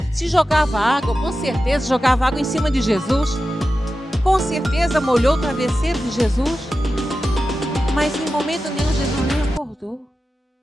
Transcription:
0.00 double bass A1, kick
0.25 double bass G1
0.51 supersaw synth G2 F3 A#3, tine electric piano F3 A#3 D4 G4, synth bell D6, kick, snare, crash, riser
0.90 synth bell A#5
1.02 tine electric piano F3 A#3 D4 G4, synth bell C6, kick, snare
1.15 synth bell A#5
1.54 synth bell G5, kick, snare
2.06 kick, snare
2.32 supersaw synth A2 E3 C#4, tine electric piano E3 A3 C#4 A4
2.58 synth bell E6, kick, snare, closed hi-hat
2.84 closed hi-hat
2.97 synth bell C#6
3.09 tine electric piano E3 A3 C#4 A4, synth bell E6, kick, snare, closed hi-hat
3.23 synth bell D#6
3.35 closed hi-hat
3.61 synth bell C#6, kick, snare, closed hi-hat
3.87 closed hi-hat
4.13 kick, snare, closed hi-hat
4.39 supersaw synth D2 A2 F3, tine electric piano F3 A3 D4 A4, closed hi-hat
4.65 synth bell F6, kick, snare, closed hi-hat
4.91 snare, open hi-hat
5.04 synth bell D6
5.16 tine electric piano F3 A3 D4 A4, synth bell F6, kick, snare, closed hi-hat, tambourine
5.29 synth bell D#6
5.43 snare, open hi-hat
5.68 synth bell C6, kick, snare, closed hi-hat
5.94 snare, open hi-hat
6.20 kick, snare, closed hi-hat, tambourine
6.46 snare, open hi-hat
6.71 supersaw synth D#2 G3 D4, tine electric piano D#3 A#3 D4 G4, synth bell D#6, kick, snare, closed hi-hat, shaker
6.85 snare, shaker
6.98 snare, open hi-hat, shaker
7.10 synth bell C6, snare, shaker
7.23 tine electric piano D#3 A#3 D4 G4, synth bell D6, kick, snare, closed hi-hat, tambourine, shaker
7.36 synth bell A#5, snare, shaker
7.49 snare, open hi-hat, shaker
7.62 snare, shaker
7.75 synth bell G5, kick, snare, closed hi-hat, shaker
7.88 snare, shaker
8.01 snare, open hi-hat, shaker
8.14 snare, shaker
8.27 snare, closed hi-hat, tambourine, shaker
8.40 snare, shaker
8.53 open hi-hat, shaker
8.66 shaker
8.79 double bass G1, tine electric piano F3 G3 A#3 D4 G4, synth pluck D4 D5, supersaw synth F4 A#4 G5, kick, closed hi-hat, crash, downlifter, shaker
8.92 shaker
9.05 open hi-hat, shaker
9.17 double bass D2, tine electric piano F3 G3 A#3 D4 G4, synth pluck C4 C5, shaker
9.30 synth pluck D4 D5, kick, snare, clap, closed hi-hat, tambourine, shaker
9.43 shaker

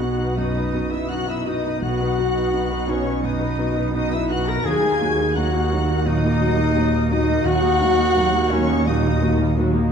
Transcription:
Already playing: double bass section B1, felt piano B1 B3 D#4 F#4, cello section B2, clarinet F#4, french horn section F#4, violin section F#5 F#6, flute F#5
0.00 viola section B3 F#4, felt piano B3 D#4 F#4
0.18 viola section D#4 B4
0.36 felt piano F#2, viola section B3 F#4, french horn section D#4, clarinet D#4, flute D#5, violin section D#5 D#6
0.55 viola section D#4 B4
0.73 viola section B3 F#4, felt piano B3 D#4 F#4
0.90 viola section D#4 B4, clarinet E4, french horn section E4, flute E5, violin section E5 E6
1.09 viola section B3 F#4, felt piano B3 D#4 F#4, french horn section F#4, clarinet F#4, flute F#5, violin section F#5 F#6
1.27 viola section D#4 B4, french horn section E4, clarinet E4, violin section E5 E6, flute E5
1.45 viola section B3 F#4, felt piano B3 D#4 F#4, french horn section D#4, clarinet D#4, violin section D#5 D#6, flute D#5
1.63 viola section D#4 B4
1.81 felt piano B1, double bass section B1, cello section B2, viola section B3 F#4, french horn section F#4, clarinet F#4, violin section F#5 F#6, flute F#5
2.00 viola section D#4 B4
2.17 viola section B3 F#4, felt piano B3 D#4 F#4
2.35 viola section D#4 B4
2.52 viola section B3 F#4, felt piano B3 D#4 F#4
2.70 viola section D#4 B4
2.88 felt piano B3 D#4 F#4, viola section B3 F#4, french horn section C#4, clarinet C#4, flute C#5, violin section C#5 C#6
3.04 viola section D#4 B4
3.23 felt piano F#2, viola section B3 F#4, french horn section D#4, clarinet D#4, flute D#5, violin section D#5 D#6
3.39 viola section D#4 B4
3.58 viola section B3 F#4, felt piano B3 D#4 F#4
3.76 viola section D#4 B4
3.93 viola section B3 F#4, felt piano B3 D#4 F#4, clarinet D#4, french horn section D#4, flute D#5, violin section D#5 D#6
4.11 viola section D#4 B4, clarinet E4, french horn section E4, flute E5, violin section E5 E6
4.29 felt piano B3 D#4 F#4, viola section B3 F#4, clarinet F#4, french horn section F#4, flute F#5, violin section F#5 F#6
4.47 viola section D#4 B4, clarinet A#4, french horn section A#4, violin section A#5 A#6, flute A#5
4.64 felt piano D#2, cello section D#2, double bass section D#2, viola section F#3 F#4, clarinet G#4, french horn section G#4, flute G#5, violin section G#5 G#6
4.83 viola section A#3 D#4
5.00 viola section F#3 F#4, felt piano A#3 D#4 F#4
5.18 viola section A#3 D#4
5.34 viola section F#3 F#4, felt piano A#3 D#4 F#4, clarinet F#4, french horn section F#4, flute F#5, violin section F#5 F#6
5.53 viola section A#3 D#4
5.71 viola section F#3 F#4, felt piano A#3 D#4 F#4
5.88 viola section A#3 D#4
6.05 felt piano A#2, viola section F#3 F#4, clarinet D#4, french horn section D#4, violin section D#5 D#6, flute D#5
6.24 viola section A#3 D#4
6.40 viola section F#3 F#4, felt piano A#3 D#4 F#4
6.57 viola section A#3 D#4
6.75 viola section F#3 F#4, felt piano A#3 D#4 F#4
6.92 viola section A#3 D#4
7.10 viola section F#3 F#4, felt piano A#3 D#4 F#4, french horn section D#4, clarinet D#4, flute D#5, violin section D#5 D#6
7.27 viola section A#3 D#4
7.44 felt piano D#2, double bass section D#2, cello section D#2, viola section F#3 F#4, french horn section F#4, clarinet F#4, flute F#5, violin section F#5 F#6
7.61 viola section A#3 D#4
7.80 viola section F#3 F#4, felt piano A#3 D#4 F#4
7.97 viola section A#3 D#4
8.16 viola section F#3 F#4, felt piano A#3 D#4 F#4
8.33 viola section A#3 D#4
8.50 viola section F#3 F#4, felt piano A#3 D#4 F#4, french horn section C#4, clarinet C#4, flute C#5, violin section C#5 C#6
8.68 viola section A#3 D#4
8.86 felt piano A#2, viola section F#3 F#4, french horn section D#4, clarinet D#4, violin section D#5 D#6, flute D#5
9.03 viola section A#3 D#4
9.21 viola section F#3 F#4, felt piano A#3 D#4 F#4
9.38 viola section A#3 D#4
9.56 viola section F#3 F#4, felt piano A#3 D#4 F#4
9.73 viola section A#3 D#4

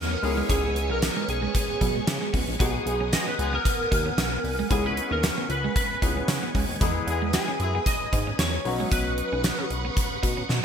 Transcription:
Already playing: analog synth bass E2, grand piano G#3 B3 D#4 E4 G#4, string machine B3 C#5 G#5 D#6, lead electric guitar A#4
0.11 muted clean electric guitar stroke
0.22 analog synth bass C#2, grand piano G#3 B3 C#4 D#4 G#4, string machine C#6, open hi-hat
0.30 grand piano E4
0.37 clean electric guitar G#3
0.49 analog synth bass C#2, clean electric guitar C#4, lead electric guitar G#4, kick, closed hi-hat
0.65 lead electric guitar G#4
0.75 muted clean electric guitar stroke, closed hi-hat
0.90 analog synth bass B1, clean electric guitar B3, lead electric guitar A#4
1.02 snare, closed hi-hat, tambourine
1.16 clean electric guitar G#3
1.28 analog synth bass B1, lead electric guitar G#4, muted clean electric guitar stroke, closed hi-hat
1.42 clean electric guitar G#3
1.55 lead electric guitar G#4, muted clean electric guitar stroke, kick, closed hi-hat
1.81 analog synth bass B2, clean electric guitar F#3, kick, closed hi-hat
1.95 clean electric guitar G#3
2.07 analog synth bass C#3, muted clean electric guitar stroke, snare, closed hi-hat, tambourine
2.21 clean electric guitar G#3
2.33 analog synth bass C#2, clean electric guitar B3, kick, open hi-hat
2.48 analog synth bass A#1
2.59 analog synth bass B1, grand piano G#3 B3 D#4 F#4 G#4, clean electric guitar B3, lead electric guitar G#4, string machine F#5 G#5 D#6, kick, closed hi-hat
2.86 analog synth bass B1, horn section G#3 B3 D#4 G#4, muted clean electric guitar stroke, closed hi-hat
3.01 clean electric guitar C#4
3.13 horn section G#3 B3 D#4 G#4, lead electric guitar D#5, snare, closed hi-hat, tambourine
3.27 clean electric guitar C#4, lead electric guitar B4
3.39 analog synth bass C#2, horn section G#3 B3 D#4 G#4, muted clean electric guitar stroke, closed hi-hat
3.53 clean electric guitar B3, lead electric guitar A#4
3.65 muted clean electric guitar stroke, kick, closed hi-hat
3.91 analog synth bass D#2, clean electric guitar D#4, kick, closed hi-hat
4.06 clean electric guitar C#4
4.18 analog synth bass B1, clean electric guitar B3, snare, closed hi-hat, tambourine
4.33 muted clean electric guitar stroke
4.44 analog synth bass C2, open hi-hat
4.59 clean electric guitar G#3
4.70 analog synth bass C#2, grand piano G#3 B3 C#4 E4 G#4, clean electric guitar C#4, lead electric guitar G#4, string machine C#6, kick, closed hi-hat
4.86 lead electric guitar B4
4.97 muted clean electric guitar stroke, closed hi-hat
5.11 analog synth bass D#2, clean electric guitar B3, lead electric guitar A#4
5.23 snare, closed hi-hat, tambourine
5.37 clean electric guitar B3
5.49 analog synth bass C#2, lead electric guitar B4, muted clean electric guitar stroke, closed hi-hat
5.64 clean electric guitar G#3
5.76 lead electric guitar B4, muted clean electric guitar stroke, kick, closed hi-hat
6.02 analog synth bass C#2, grand piano G#3 B3 C#4 E4 G#4, clean electric guitar D#4, kick, closed hi-hat
6.17 clean electric guitar C#4
6.28 analog synth bass C#3, muted clean electric guitar stroke, snare, closed hi-hat, tambourine
6.43 clean electric guitar B3
6.55 analog synth bass C#2, clean electric guitar G#3, kick, open hi-hat
6.69 analog synth bass D#2
6.80 analog synth bass E2, clean electric guitar E3, grand piano G#3 B3 D#4 E4 G#4, string machine B4 D#6, kick, closed hi-hat
7.07 analog synth bass E2, horn section G#3 E4 G#4, muted clean electric guitar stroke, closed hi-hat
7.22 clean electric guitar G#3
7.33 horn section G#3 E4 G#4, lead electric guitar G#4, snare, closed hi-hat, tambourine
7.48 clean electric guitar C#4
7.60 analog synth bass F#2, horn section G#3 E4 G#4, muted clean electric guitar stroke, closed hi-hat
7.75 clean electric guitar B3
7.86 lead electric guitar D#5, muted clean electric guitar stroke, kick, closed hi-hat
8.13 analog synth bass G#2, clean electric guitar D#4, kick, closed hi-hat
8.27 clean electric guitar C#4
8.39 analog synth bass E2, clean electric guitar B3, lead electric guitar C#5, snare, closed hi-hat, tambourine
8.54 muted clean electric guitar stroke
8.65 analog synth bass B1, grand piano F#3 B3 C#4 D#4 F#4, string machine B4 F#5 C#6 D#6, open hi-hat
8.80 clean electric guitar G#3
8.91 analog synth bass B1, clean electric guitar B3, lead electric guitar B4, kick, closed hi-hat
9.18 muted clean electric guitar stroke, closed hi-hat
9.32 analog synth bass B1, clean electric guitar C#4
9.44 snare, closed hi-hat, tambourine
9.59 clean electric guitar C#4
9.70 analog synth bass B1, muted clean electric guitar stroke, closed hi-hat
9.85 clean electric guitar B3
9.96 muted clean electric guitar stroke, kick, closed hi-hat
10.23 analog synth bass B2, clean electric guitar D#4, kick, closed hi-hat
10.37 clean electric guitar C#4
10.49 analog synth bass B2, muted clean electric guitar stroke, snare

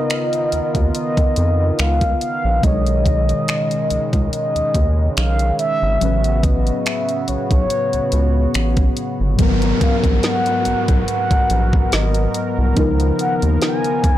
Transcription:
Already playing: synth keys C#3 B3 D#4 F4 A#4, analog synth pad D#3 B3 F4 A#4, soft synth lead D#5
0.10 finger snap, closed hi-hat
0.33 closed hi-hat
0.52 analog synth bass D#2, closed hi-hat
0.75 analog synth bass D#2, kick, closed hi-hat
0.95 soft synth lead D#5, closed hi-hat
1.17 analog synth bass F2, kick, closed hi-hat
1.36 analog synth bass F2, closed hi-hat
1.79 analog synth bass C#2, soft synth lead F5, finger snap, closed hi-hat
2.01 kick, closed hi-hat
2.21 soft synth lead F5, closed hi-hat
2.45 analog synth bass A#1
2.60 analog synth bass B1, synth keys B2 G#3 D4, analog synth pad C#3 D#3 G#3, soft synth lead D#5, kick, closed hi-hat
2.67 synth keys C#5
2.71 synth keys D#3
2.86 closed hi-hat
3.06 kick, closed hi-hat
3.29 closed hi-hat
3.48 finger snap, closed hi-hat
3.71 closed hi-hat
3.90 analog synth bass C#2, closed hi-hat
4.13 analog synth bass C#2, kick, closed hi-hat
4.33 soft synth lead D#5, closed hi-hat
4.56 analog synth bass D#2, closed hi-hat
4.75 analog synth bass D#2, kick, closed hi-hat
5.17 analog synth bass B1, soft synth lead F5, finger snap, closed hi-hat
5.39 closed hi-hat
5.59 soft synth lead E5, closed hi-hat
5.82 analog synth bass G#1
5.99 analog synth bass A1, synth keys A2 F#3 C#4, analog synth pad B3 F#4, closed hi-hat
6.04 synth keys B4
6.24 closed hi-hat
6.43 soft synth lead D#5, kick, closed hi-hat
6.67 closed hi-hat
6.86 soft synth lead E5, finger snap, closed hi-hat
7.09 closed hi-hat
7.28 analog synth bass B1, soft synth lead C#5, closed hi-hat
7.51 analog synth bass B1, soft synth lead C#5, kick, closed hi-hat
7.70 closed hi-hat
7.93 analog synth bass C#2, closed hi-hat
8.12 analog synth bass C#2, closed hi-hat
8.54 analog synth bass A1, finger snap, closed hi-hat
8.77 kick, closed hi-hat
8.97 closed hi-hat
9.20 analog synth bass G1
9.36 analog synth bass G#1, synth keys G#2 F#3, analog synth pad B3 F#4 A#4, kick, closed hi-hat, downlifter
9.40 synth keys B3 A#4
9.62 closed hi-hat
9.81 soft synth lead F5, kick, closed hi-hat
10.04 analog synth bass A#1, kick, closed hi-hat
10.23 soft synth lead F#5, snare, closed hi-hat
10.46 closed hi-hat
10.65 analog synth bass B1, closed hi-hat
10.88 analog synth bass B1, kick, closed hi-hat
11.08 soft synth lead F#5, closed hi-hat
11.31 analog synth bass A#1, kick, closed hi-hat
11.50 analog synth bass A#1, closed hi-hat
11.73 kick
11.92 analog synth bass G#1, soft synth lead D#5, snare, closed hi-hat
12.14 closed hi-hat
12.34 closed hi-hat
12.58 analog synth bass C2
12.74 analog synth bass C#2, synth keys C#3 B3 D#4, analog synth pad D#3 F3 B3, kick, closed hi-hat
12.79 synth keys F3 A#4
13.00 closed hi-hat
13.19 soft synth lead F#5, closed hi-hat
13.42 analog synth bass D#2, closed hi-hat
13.62 soft synth lead G#5, snare, closed hi-hat
13.84 closed hi-hat
14.04 analog synth bass F2, kick, closed hi-hat

